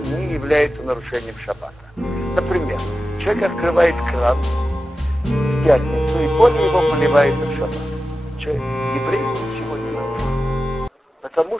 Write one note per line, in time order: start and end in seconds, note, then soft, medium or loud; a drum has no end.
0.00 0.29 C2 medium
0.00 1.18 A2 medium
0.00 1.95 A3 soft
0.00 1.97 B3 soft
0.00 1.98 F4 soft
0.00 snare soft
0.31 1.92 A1 medium
0.31 brush sweep soft
1.14 snare soft
1.14 hi-hat pedal soft
1.96 3.29 F#1 medium
1.96 3.32 F3 soft
1.96 3.33 A#3 soft
1.96 3.34 C4 soft
1.96 brush sweep soft
2.02 2.87 C3 medium
2.79 snare soft
2.79 hi-hat pedal soft
2.85 3.42 G#2 medium
3.33 5.24 F3 soft
3.33 5.25 A#3 soft
3.33 5.27 C4 soft
3.33 muted upright bass stroke soft
3.41 4.23 A#2 medium
3.60 4.66 C#2 medium
3.60 brush sweep soft
4.21 5.00 C3 medium
4.43 snare soft
4.43 hi-hat pedal soft
4.70 4.96 F2 medium
4.97 5.24 C#2 medium
4.97 snare soft
5.24 6.85 C2 medium
5.24 6.87 G3 soft
5.24 6.90 A#3 soft
5.24 brush sweep soft
5.24 snare soft
5.29 5.85 D3 medium
5.84 8.28 D#3 loud
6.07 snare soft
6.07 hi-hat pedal medium
6.88 8.50 B1 medium
6.88 8.53 A3 soft
6.88 brush sweep soft
6.88 snare soft
6.94 8.56 C#4 soft
6.99 8.58 D#4 soft
7.71 snare soft
7.71 hi-hat pedal soft
8.53 10.14 A#1 medium
8.53 brush sweep soft
8.58 9.41 C3 loud
9.10 9.91 D4 soft
9.10 9.92 A4 medium
9.10 9.93 C5 soft
9.35 snare soft
9.35 hi-hat pedal medium
9.40 9.97 A2 medium
9.92 10.25 A#2 medium
9.92 10.88 D4 soft
9.92 10.88 A4 soft
9.92 10.88 C5 soft
10.17 10.88 F1 medium
10.17 brush sweep soft
10.17 snare soft
10.23 10.88 C3 medium